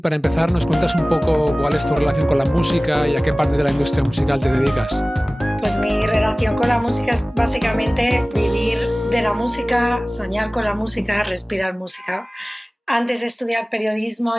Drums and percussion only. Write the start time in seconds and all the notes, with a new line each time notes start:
0.24 kick, closed hi-hat
0.49 kick, closed hi-hat
0.61 mid tom
0.73 snare, closed hi-hat
0.98 closed hi-hat
1.22 kick, closed hi-hat
1.35 mid tom
1.47 closed hi-hat
1.72 snare, closed hi-hat
1.96 closed hi-hat
2.09 mid tom
2.21 kick, closed hi-hat
2.45 kick, closed hi-hat
2.58 mid tom
2.70 snare, closed hi-hat
2.95 closed hi-hat
3.19 kick, closed hi-hat
3.31 mid tom
3.44 kick, closed hi-hat
3.68 snare, closed hi-hat
3.93 kick, closed hi-hat
4.05 mid tom
4.17 kick, closed hi-hat
4.42 kick, closed hi-hat
4.54 mid tom
4.67 snare, closed hi-hat
4.91 closed hi-hat
5.16 kick, closed hi-hat
5.28 mid tom
5.40 closed hi-hat
5.65 snare, closed hi-hat
5.90 closed hi-hat
6.02 mid tom
6.14 kick, closed hi-hat
6.39 kick, closed hi-hat
6.63 snare, closed hi-hat
6.88 closed hi-hat
7.12 kick, closed hi-hat
7.37 kick, closed hi-hat
7.62 snare, closed hi-hat
7.86 kick, closed hi-hat
8.11 kick, snare
8.35 kick, crash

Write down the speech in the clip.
para empezar nos cuentas un poco cuál es tu relación con la música y a qué parte de la industria musical te dedicas? Pues mi relación con la música es básicamente vivir de la música, soñar con la música, respirar música. Antes de estudiar periodismo